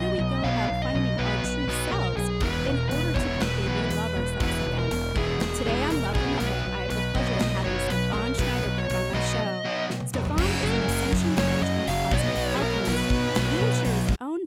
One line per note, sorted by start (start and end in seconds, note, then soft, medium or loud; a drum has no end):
0.00 0.17 B1 medium
0.00 0.16 B2 medium
0.00 0.16 F#3 medium
0.00 0.47 D#5 medium
0.18 0.42 B1 medium
0.18 0.40 B2 medium
0.18 0.41 F#3 medium
0.43 0.67 B1 medium
0.43 0.66 B2 medium
0.43 0.67 F#3 medium
0.43 0.67 B3 medium
0.43 0.82 F5 loud
0.68 0.93 B1 medium
0.68 0.90 B2 medium
0.68 0.91 F#3 medium
0.82 1.20 D#5 medium
0.92 1.17 B1 medium
0.92 1.15 B2 medium
0.92 1.15 F#3 medium
1.17 1.42 B1 medium
1.17 1.41 B2 medium
1.17 1.41 F#3 medium
1.17 1.41 B3 medium
1.17 1.92 B4 loud
1.42 1.67 B1 medium
1.42 1.65 B2 medium
1.42 1.66 F#3 medium
1.67 1.91 B1 medium
1.67 1.91 B2 medium
1.67 1.92 F#3 medium
1.67 1.92 B3 medium
1.92 2.16 B1 medium
1.92 2.15 B2 medium
1.92 2.15 F#3 medium
1.92 2.16 A#4 medium
2.17 2.41 B1 medium
2.17 2.40 B2 medium
2.17 2.40 F#3 medium
2.17 2.43 G#4 medium
2.41 2.66 E1 medium
2.41 2.66 E2 medium
2.41 2.66 B2 medium
2.41 2.67 E3 medium
2.41 2.88 B4 loud
2.41 kick loud
2.41 open hi-hat soft
2.66 2.90 E1 medium
2.66 2.91 E2 medium
2.66 2.91 B2 medium
2.89 3.15 E1 medium
2.89 3.15 E2 medium
2.89 3.15 B2 medium
2.89 3.17 B4 medium
2.89 open hi-hat medium
3.14 3.40 E1 medium
3.14 3.41 E2 medium
3.14 3.41 B2 medium
3.14 3.41 E3 medium
3.14 3.41 C#5 loud
3.14 kick medium
3.40 3.65 E1 medium
3.40 3.64 E2 medium
3.40 3.65 B2 medium
3.40 4.40 B4 medium
3.40 snare loud
3.40 open hi-hat soft
3.67 3.89 B1 medium
3.67 3.91 E2 medium
3.67 3.91 B2 medium
3.67 3.91 E3 loud
3.90 4.15 E2 medium
3.90 4.14 E2 medium
3.90 4.15 B2 medium
3.90 open hi-hat medium
4.16 4.40 E1 medium
4.16 4.39 E2 medium
4.16 4.39 B2 medium
4.40 4.65 E1 medium
4.40 4.65 E2 medium
4.40 4.65 B2 medium
4.40 4.66 E3 medium
4.40 4.78 B4 loud
4.40 kick loud
4.40 open hi-hat medium
4.65 4.90 E1 medium
4.65 4.89 E2 medium
4.65 4.90 B2 medium
4.79 5.17 A#4 medium
4.90 5.15 E1 medium
4.90 5.14 E2 medium
4.90 5.14 B2 medium
4.90 open hi-hat medium
5.16 5.40 E1 medium
5.16 5.40 E2 medium
5.16 5.40 B2 medium
5.16 5.41 E3 medium
5.16 5.91 G#4 loud
5.16 kick medium
5.40 5.65 E1 medium
5.40 5.64 E2 medium
5.40 5.64 B2 medium
5.40 snare loud
5.40 open hi-hat medium
5.65 5.90 E1 medium
5.65 5.89 E2 medium
5.65 5.89 B2 medium
5.65 5.90 E3 medium
5.90 6.15 E1 medium
5.90 6.13 E2 medium
5.90 6.13 B2 medium
5.90 6.13 A#4 medium
5.90 open hi-hat soft
6.14 6.39 B1 medium
6.14 6.39 B2 medium
6.14 6.40 F#3 medium
6.14 6.40 B3 loud
6.14 6.38 G#4 medium
6.14 kick loud
6.39 6.65 B1 medium
6.39 6.64 B2 medium
6.39 6.65 F#3 medium
6.39 6.65 B3 medium
6.39 6.89 B4 loud
6.39 open hi-hat soft
6.66 6.90 B1 medium
6.66 6.88 B2 medium
6.66 6.89 F#3 medium
6.90 7.14 B1 medium
6.90 7.14 B2 medium
6.90 7.14 F#3 medium
6.90 7.14 B4 medium
6.90 open hi-hat medium
7.15 7.39 B1 medium
7.15 7.39 B2 medium
7.15 7.40 F#3 medium
7.15 7.40 B3 medium
7.15 7.26 D#5 medium
7.15 kick medium
7.28 7.63 D#5 medium
7.39 7.65 B1 medium
7.39 7.63 B2 medium
7.39 7.63 F#3 medium
7.39 snare loud
7.39 open hi-hat soft
7.64 7.89 F#1 medium
7.64 7.89 B2 medium
7.64 7.89 F#3 medium
7.64 7.90 B3 medium
7.64 7.90 C#5 medium
7.89 8.14 B1 medium
7.89 8.13 B2 medium
7.89 8.13 F#3 medium
7.89 8.13 B4 medium
7.89 open hi-hat soft
8.13 8.39 B1 medium
8.13 8.38 B2 medium
8.13 8.38 F#3 medium
8.13 8.38 A#4 medium
8.39 8.63 B1 medium
8.39 8.63 B2 medium
8.39 8.64 F#3 medium
8.39 8.64 B3 medium
8.39 8.78 B4 medium
8.39 kick loud
8.39 open hi-hat medium
8.65 8.89 B1 medium
8.65 8.87 B2 medium
8.65 8.87 F#3 medium
8.78 9.14 C#5 medium
8.90 9.13 B1 medium
8.90 9.13 B2 medium
8.90 9.13 F#3 medium
8.90 open hi-hat medium
9.14 9.38 B1 medium
9.14 9.38 B2 medium
9.14 9.38 F#3 medium
9.14 9.38 B3 medium
9.14 9.85 D#5 medium
9.40 9.62 B2 medium
9.40 9.62 F#3 medium
9.64 9.87 B2 medium
9.64 9.88 F#3 medium
9.64 9.88 B3 medium
9.90 10.12 B2 medium
9.90 10.12 F#3 medium
9.90 snare medium
10.00 high tom medium
10.14 10.36 B2 medium
10.14 10.36 F#3 medium
10.14 mid tom medium
10.25 floor tom medium
10.36 10.54 F#1 medium
10.36 10.63 F#2 medium
10.36 11.11 F#2 medium
10.36 10.63 C#3 loud
10.36 11.12 C#3 medium
10.36 12.09 F#3 medium
10.36 10.65 F#3 loud
10.36 12.09 C#4 medium
10.36 12.09 G#4 medium
10.36 kick loud
10.36 crash loud
10.42 11.14 F#3 loud
10.63 10.78 F#1 loud
10.63 10.85 F#2 medium
10.63 10.86 C#3 medium
10.63 10.88 F#3 loud
10.63 11.09 A#4 loud
10.87 11.04 F#1 medium
10.87 11.10 F#2 medium
10.87 11.12 C#3 medium
10.87 11.12 F#3 medium
10.87 open hi-hat medium
11.11 11.36 F#2 medium
11.11 11.28 F#2 medium
11.11 11.36 C#3 medium
11.11 11.37 F#3 medium
11.11 11.86 F#3 medium
11.11 kick medium
11.16 11.85 F#2 medium
11.16 11.87 C#3 medium
11.37 11.53 F#1 medium
11.37 11.60 F#2 medium
11.37 11.61 C#3 medium
11.37 11.62 F#3 loud
11.37 11.63 C#5 loud
11.37 snare loud
11.37 open hi-hat medium
11.61 11.77 F#2 medium
11.61 11.84 F#2 medium
11.61 11.86 C#3 medium
11.61 11.86 F#3 medium
11.61 11.88 D#5 loud
11.86 12.02 F#1 medium
11.86 12.10 F#2 medium
11.86 12.10 C#3 medium
11.86 12.11 C#3 medium
11.86 12.11 F#3 loud
11.86 12.13 F5 loud
11.86 open hi-hat medium
11.90 12.12 F#3 medium
12.10 12.27 B1 medium
12.10 12.34 B2 loud
12.10 12.84 B2 medium
12.10 12.35 F#3 loud
12.10 12.85 F#3 medium
12.10 14.17 B3 medium
12.10 12.36 B3 loud
12.10 14.17 F#4 medium
12.10 14.17 C#5 medium
12.10 12.57 D#5 medium
12.10 kick loud
12.15 12.86 B3 loud
12.35 12.52 B1 loud
12.35 12.60 B2 medium
12.35 12.60 F#3 loud
12.35 12.61 B3 loud
12.35 open hi-hat medium
12.56 12.62 G#4 medium
12.61 12.77 B1 medium
12.61 12.83 B2 medium
12.61 12.85 F#3 medium
12.61 12.85 B3 medium
12.61 12.88 A#4 medium
12.85 13.02 B1 loud
12.85 13.07 B2 medium
12.85 13.59 B2 medium
12.85 13.08 F#3 medium
12.85 13.59 F#3 medium
12.85 13.09 B3 loud
12.85 13.82 B4 medium
12.85 open hi-hat medium
12.89 13.57 B3 medium
13.09 13.33 B2 medium
13.09 13.26 B2 loud
13.09 13.34 F#3 medium
13.09 13.34 B3 loud
13.09 kick medium
13.34 13.52 B1 medium
13.34 13.57 B2 medium
13.34 13.58 F#3 medium
13.34 13.59 B3 loud
13.34 snare loud
13.34 open hi-hat medium
13.58 13.81 B2 medium
13.58 13.76 B2 loud
13.58 13.82 F#3 medium
13.58 14.08 F#3 medium
13.58 14.07 B3 medium
13.58 13.83 B3 medium
13.62 14.09 B2 medium
13.82 14.01 B1 medium
13.82 14.06 B2 medium
13.82 14.07 F#3 medium
13.82 14.08 B3 medium
13.82 open hi-hat medium
14.07 14.17 G#2 medium
14.07 14.17 B2 medium
14.07 14.17 F#3 medium
14.07 14.17 B3 medium
14.07 kick medium